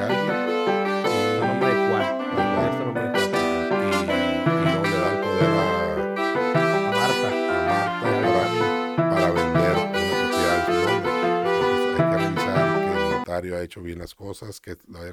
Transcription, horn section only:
0.10 G4 B4
0.29 F4 A4
0.47 F4 A4
0.86 D4 G4
1.05 F4 A4
1.62 E4 G4
2.01 C4 E4
2.20 B3 D4
3.16 G4 B4
3.34 E4 G4
3.72 D4 F4
3.92 D4 F4
4.09 C4 E4
4.47 B3 D4
4.66 C4 E4
4.85 E4 G4
5.23 A4 C5
6.17 E4 G4
6.36 F4 A4
6.55 E4 G4
6.92 G4 B4
7.30 E4 G4
7.68 D4 G4
7.87 D4 F4
8.05 D4 G4
8.23 F4 A4
9.17 E4 G4
9.36 F4 A4
9.56 E4 G4
9.75 F4 A4
9.94 G4 B4
10.30 E4 G4
10.68 F4 A4
10.87 G4 B4
11.05 F4 A4
11.44 G4 B4
12.17 E4 G4
12.37 F4 A4
12.55 E4 G4
12.93 G4 B4

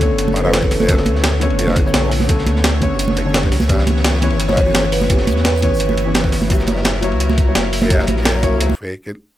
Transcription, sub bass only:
Already playing: D2
0.10 F#1
1.06 D2
1.50 F#1
1.94 B1
2.47 D2
2.91 F#1
3.52 C#2
3.61 C#2
3.69 C#2
4.31 G1
5.27 E2
5.71 G1
6.68 F#1
7.12 C#2
7.55 F#1
8.08 A#1
8.52 C#2

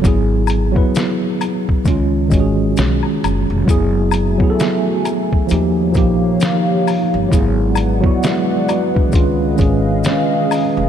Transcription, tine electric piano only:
0.02 F#3 B3 E4
0.07 G#4
0.72 F#3 B3 E4
0.77 B4
1.84 D#3 G#3 C#4
1.90 F4
2.28 D#3 G#3 C#4
2.34 F#4
2.40 G#4
3.65 F#3 B3 E4
3.70 G#4
4.38 F#3 B3 E4
4.43 G#4
4.50 A4
5.47 F3 A#3 D#4
5.53 G4
5.92 F3 A#3 D#4
5.98 G4
7.29 F#3 B3 E4
7.34 G#4
8.00 F#3 B3 E4
8.06 F#4
8.23 G#4 E5
8.69 F#4 D5
8.95 D4 B4
9.09 D#3 G#3 C#4
9.15 F4
9.54 D#3 G#3 C#4
9.60 G#4

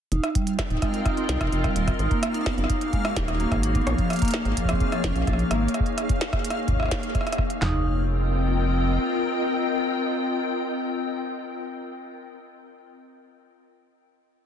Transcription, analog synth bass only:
0.12 F1
0.70 D#1
1.29 C2
1.41 F1
1.52 F1
1.76 D#1
1.99 G#1
2.58 F#1
3.16 D#1
3.52 G#1
3.87 A#1
4.45 G#1
5.04 F1
5.16 A#1
5.27 A#1
5.51 G#1
7.62 F1

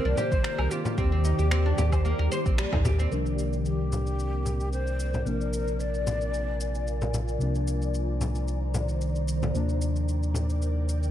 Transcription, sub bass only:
0.05 C2
0.32 A#1
0.58 C2
0.98 D#2
1.39 D#2
1.78 D#2
2.19 D#2
2.46 A#1
2.73 D#2
3.12 C2
5.26 A#1
7.41 C2
9.54 D#2

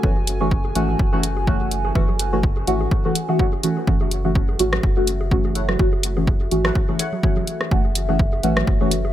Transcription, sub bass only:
0.03 F#1
0.75 G#1
0.99 F#1
1.95 F#1
2.67 G#1
3.87 F#1
4.59 G#1
4.83 F#1
5.79 F#1
6.51 G#1
7.71 F#1
8.43 G#1
8.67 F#1

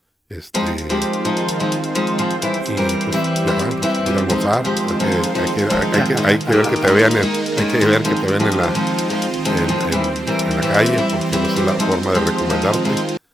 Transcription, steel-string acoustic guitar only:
0.54 F3 G#3 C4 D#4
0.89 F3 G#3 C4 G4
1.25 F3 G#3 C4 D#4
1.60 F3 G#3 C4 D#4
1.95 F3 G#3 C4 D#4
2.18 F3 G#3 C4 F4
2.42 E3 G3 C4 E4
2.77 E3 G3 C4 A#4
3.12 E3 G3 C4 E4
3.47 E3 G3 C4 E4
3.82 E3 G3 C4 E4
4.06 E3 G3 C4 G4
4.29 F3 G#3 C4 D#4
4.64 F3 G#3 C4 G4
4.99 F3 G#3 C4 D#4
5.35 F3 G#3 C4 D#4
5.70 F3 G#3 C4 D#4
5.93 F3 G#3 C4 F4
6.17 D#3 G#3 A#3 D#4
6.52 D#3 G#3 A#3 G4
6.87 D#3 G#3 A#3 D#4
7.22 D#3 G#3 A#3 D#4
7.57 D#3 G#3 A#3 C#4
7.81 D#3 G#3 A#3 F4
8.04 F3 G#3 C4 D#4
8.39 F3 G#3 C4 G4
8.74 F3 G#3 C4 D#4
9.10 F3 G#3 C4 D#4
9.45 F3 G#3 C4 D#4
9.68 F3 G#3 C4 F4
9.92 E3 G3 C4 E4
10.27 E3 G3 C4 A#4
10.62 E3 G3 C4 E4
10.97 E3 G3 C4 E4
11.32 E3 G3 C4 E4
11.56 E3 G3 C4 G4
11.79 F3 G#3 C4 D#4
12.14 F3 G#3 C4 G4
12.49 F3 G#3 C4 D#4
12.85 F3 G#3 C4 D#4

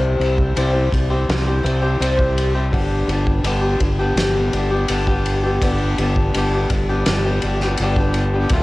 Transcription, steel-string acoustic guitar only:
Already playing: C3 G3 C4 E4 G4 C5
0.18 C4 E4 G4 C5
0.55 C3 G3 C4 E4 G4 C5
0.73 C4 E4 G4 C5
0.92 muted steel-string acoustic guitar stroke
1.10 C4 E4 G4 C5
1.46 C4 E4 G4 C5
1.63 C4 E4 G4 C5
1.82 C4 E4 G4 C5
2.00 C3 G3 C4 E4 G4 C5
2.16 C4 E4 G4 C5
2.54 C4 E4 G4 C5
2.70 G2 D3 G3 B3 D4 G4
3.08 G3 B3 D4 G4
3.44 G2 D3 G3 B3 D4 G4
3.61 G3 B3 D4 G4
3.80 muted steel-string acoustic guitar stroke
3.99 G3 B3 D4 G4
4.35 G3 B3 D4 G4
4.54 G3 B3 D4 G4
4.71 G3 B3 D4 G4
4.88 G2 D3 G3 B3 D4 G4
5.07 G3 B3 D4 G4
5.43 G3 B3 D4 G4
5.61 G2 D3 G3 B3 D4 G4
5.98 G3 B3 D4 G4
6.34 G2 D3 G3 B3 D4 G4
6.53 G3 B3 D4 G4
6.71 muted steel-string acoustic guitar stroke
6.89 G3 B3 D4 G4
7.25 G3 B3 D4 G4
7.44 G3 B3 D4 G4
7.63 G3 B3 D4 G4
7.81 G2 D3 G3 B3 D4 G4
7.98 G3 B3 D4 G4
8.34 G3 B3 D4 G4
8.51 D2 A2 D3 A3 F4

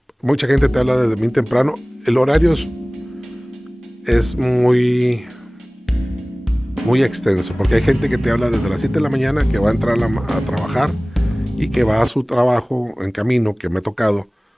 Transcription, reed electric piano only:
0.57 G#3 A#3 C#4 D#4 F#4
2.34 G3 A3 C4 D4 F4
4.11 F#3 A3 B3 D4 E4
5.88 F#3 A3 B3 C#4 E4
6.76 F3 G3 A#3 C#4 D#4
7.64 D#3 G#3 A#3 C4 G4
8.52 D#3 G#3 A#3 C4 G#4
9.40 D#3 G#3 A#3 C4 G4
10.28 D#3 G#3 A#3 C4 G#4
11.16 D#3 G#3 A#3 C4 G4
12.03 D#3 G#3 A#3 C4 G4

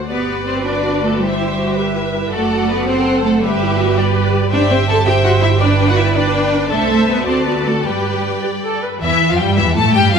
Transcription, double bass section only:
0.09 G1
2.32 F#1
3.44 G1
4.53 G1
6.70 C2
7.26 D2
7.85 G2
9.02 E2
9.31 F2
9.40 G2
9.59 E2
9.77 A2
9.95 G2
10.13 F2

